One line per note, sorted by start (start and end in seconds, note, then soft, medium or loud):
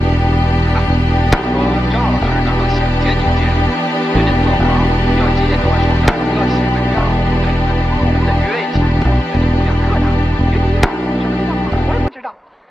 0.00 0.85 E1 medium
0.00 12.08 E3 medium
0.00 12.08 B3 medium
0.00 12.08 D4 medium
0.00 12.08 G4 medium
0.88 1.32 E1 medium
1.32 2.19 B1 medium
2.21 3.23 E1 medium
3.26 3.67 E1 medium
4.15 4.28 A1 loud
4.29 4.56 E1 medium
4.59 5.61 E1 medium
5.63 6.08 E1 medium
6.08 6.94 B1 medium
6.97 7.98 E1 medium
8.01 8.43 E1 medium
8.75 9.01 E1 medium
9.05 9.18 B1 medium
9.35 10.36 E1 medium
10.39 10.83 E1 medium
10.83 11.69 B1 medium
11.72 12.08 E1 medium